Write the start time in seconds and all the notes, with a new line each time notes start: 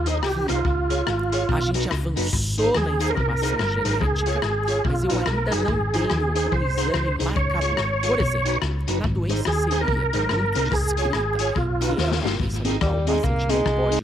Already playing: D#2
0.06 D#4 G#4 C5, closed hi-hat
0.23 C2 G4 G#4 C5, cross-stick
0.48 C2 D#4 F4 G#4 C5, cross-stick, closed hi-hat
0.65 C#2, kick
0.90 F4 G#4 C#5, closed hi-hat
1.07 G#1, cross-stick
1.32 F4 G#4 C#5, closed hi-hat
1.49 B1, kick
1.74 D#4 F#4 B4, closed hi-hat
1.91 C#2, cross-stick
2.16 F#1 D#4 F#4 B4, closed hi-hat
2.33 G#1, kick
2.58 D#4 G#4 C5, closed hi-hat
2.75 D#2 G#4, cross-stick
3.00 D#4 G#4 C5, closed hi-hat
3.10 A#4
3.17 C2, kick
3.42 D#4 G#4 C5, closed hi-hat
3.59 G1 G#4 C5, cross-stick
3.84 G#1 D#4 G#4 C5, closed hi-hat
4.01 C#2 G#4, kick
4.26 F4 G#4 C#5, closed hi-hat
4.42 G#1, cross-stick
4.68 F4 G#4 C#5, closed hi-hat
4.85 B1 F4, kick
5.10 A#1 D#4 F#4 B4, closed hi-hat
5.26 B1 A#4, cross-stick
5.51 F#1 D#4 F#4 G#4 B4, closed hi-hat
5.68 G#1, kick
5.93 D#4 G#4 C5, closed hi-hat
6.10 D#2, cross-stick
6.35 D#4 G#4 C5, closed hi-hat
6.52 C2 C5, kick
6.77 D#4 G#4 C5, closed hi-hat
6.94 C#2 G#4 C5, cross-stick
7.19 C2 D#4 G#4 C5, closed hi-hat
7.36 C#2 C#5, kick
7.61 F4 G#4 C#5, closed hi-hat
7.77 G#1, cross-stick
8.03 F4 G#4 C#5, closed hi-hat
8.20 B1, kick
8.45 D#4 F#4 B4, closed hi-hat
8.62 C#2, cross-stick
8.87 F#1 D#4 F#4 B4, closed hi-hat
9.04 G#1, kick
9.29 D#4 G#4 C5, closed hi-hat
9.45 D#2 G#4, cross-stick
9.71 D#4 G#4 C5, closed hi-hat
9.81 A#4
9.88 C2, kick
10.13 G#1 D#4 G#4 C5, closed hi-hat
10.29 G1 G#4 C5, cross-stick
10.55 C2 D#4 G#4 C5, closed hi-hat
10.72 C#2 G#4, kick
10.97 F4 G#4 C#5, closed hi-hat
11.13 G#1, cross-stick
11.39 F4 G#4 C#5, closed hi-hat
11.56 B1 F4, kick
11.81 D#4 F#4 B4, closed hi-hat
11.98 D#2, snare
12.12 snare
12.22 G1 A#3 D#4 F4 G4, snare
12.40 G#1, kick
12.64 C4 D#4 G#4, closed hi-hat
12.81 D#2 G3, kick, cross-stick
13.06 G#3 C4 D#4 G#4, closed hi-hat
13.24 C2 A#3, kick
13.49 G#3 C4 D#4 G#4, closed hi-hat
13.65 C2 D#4 G#4, kick, cross-stick
13.90 C4 D#4 G#4, closed hi-hat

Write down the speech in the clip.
que a gente avançou na informação genética, mas eu ainda não tenho um exame marcador. Por exemplo, na doença celíaca, muito descrita, que é uma doença no qual o paciente não pode